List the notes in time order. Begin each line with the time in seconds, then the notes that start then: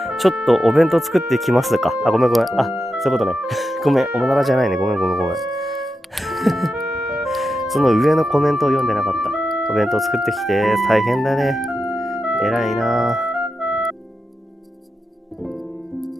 Already playing: F5
0.10 A4
1.11 A#4
1.63 C5
2.15 D5
2.41 F5
2.92 E5
3.19 D5
3.43 C5
3.95 A#4
4.20 A4
4.44 C#5
4.95 D5
5.20 C#5
6.22 A4
6.73 A#4
7.25 C5
7.77 D5
8.29 D5
9.34 E5
9.86 F5
10.37 G5
10.62 B5
11.15 A5
11.41 G5
11.68 F5
12.23 E5
12.52 F4
12.81 E5
13.34 F5
13.60 E5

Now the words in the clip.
ちょっとお弁当作ってきますか。あ、ごめんごめん。あ、そういうことね。ごめん、おならじゃないね。ごめんごめんごめん。その上のコメントを読んでなかった。お弁当作ってきて、大変だね。偉いな